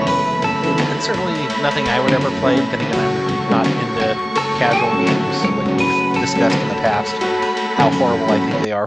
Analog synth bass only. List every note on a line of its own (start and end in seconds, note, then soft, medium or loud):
0.07 0.76 F#1 loud
2.07 2.37 F#2 loud
2.42 2.90 A1 loud
2.93 3.62 F#1 loud
4.36 5.24 F#1 medium
5.43 5.75 C#2 medium
5.79 6.47 F#1 loud
7.78 8.09 F#2 loud
8.14 8.61 A1 loud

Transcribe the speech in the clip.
it, it's certainly nothing I would ever play. But then again, I'm not into casual games like we've discussed in the past and how horrible I think they are